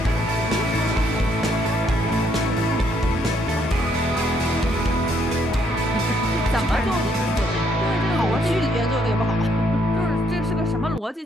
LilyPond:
<<
  \new Staff \with { instrumentName = "Clean electric guitar" } { \time 4/4 \key a \major \tempo 4 = 131 gis'8 a'8 r4 a'4 r8 a'8 | gis'8 a'8 r4 a'4 r8 a'8 | gis'8 a'8 gis'4 b'4 r8 b'8 | gis'8 a'8 r4 a'4 r8 a'8 |
a'8 r2. r8 | r1 | }
  \new Staff \with { instrumentName = "Overdriven electric guitar" } { \time 4/4 \key a \major <a cis' e' a'>8 <cis' e' a'>8 <a cis' e' a'>8 <cis' e' a'>8 <a cis' e' a'>8 <cis' e' a'>8 <a cis' e' a'>8 <cis' e' a'>8 | <a cis' e' a'>8 <cis' e' a'>8 <a cis' e' a'>8 <cis' e' a'>8 <a cis' e' a'>8 <cis' e' a'>8 <a cis' e' a'>8 <cis' e' a'>8 | <e gis b e' gis'>8 <b e' gis'>8 <gis b e' gis'>8 <b e' gis'>8 <e gis b e' gis'>8 <b e' gis'>8 <gis b e' gis'>8 <b e' gis'>8 | <a b e' a'>8 <b e' a'>8 <a b e' a'>8 <b e' a'>8 <a b e' a'>8 <b e' a'>8 <a b e' a'>8 <b e' a'>8 |
<a, e a cis' e'>1~ | <a, e a cis' e'>1 | }
  \new Staff \with { instrumentName = "Overdriven electric guitar" } { \time 4/4 \key a \major <a, e a cis' e'>1~ | <a, e a cis' e'>1 | <e, b, e gis b e'>1 | <a, e a b e'>1 |
<a, e a cis' e'>1~ | <a, e a cis' e'>1 | }
  \new Staff \with { instrumentName = "Picked electric bass" } { \clef bass \time 4/4 \key a \major a,,8 a,,8 a,,8 a,,8 a,,8 a,,8 a,,8 a,,8 | a,,8 a,,8 a,,8 a,,8 a,,8 e,,8 a,,8 dis,8 | e,,8 e,,8 e,,8 e,,8 e,,8 e,,8 e,,8 e,,8 | a,,8 a,,8 a,,8 a,,8 a,,8 e,,8 a,,8 a,,8 |
a,,1~ | a,,1 | }
  \new DrumStaff \with { instrumentName = "Drums" } \drummode { \time 4/4 <hho bd>8 hho8 <hho sn>8 hho16 sn16 <hho bd>8 <hho bd>8 <hho sn>8 hho8 | <hho bd>8 hho8 <hho sn>8 hho8 <hho bd>8 <hho bd>8 <hho sn>8 hho8 | <hho bd>8 hho8 hho8 hho8 <hho bd>8 <hho bd>8 hho8 hho8 | <hho bd>8 hho8 hho8 hho8 <hho bd>8 <hho bd>8 hho8 hho8 |
<cymc bd>4 r4 r4 r4 | r4 r4 r4 r4 | }
>>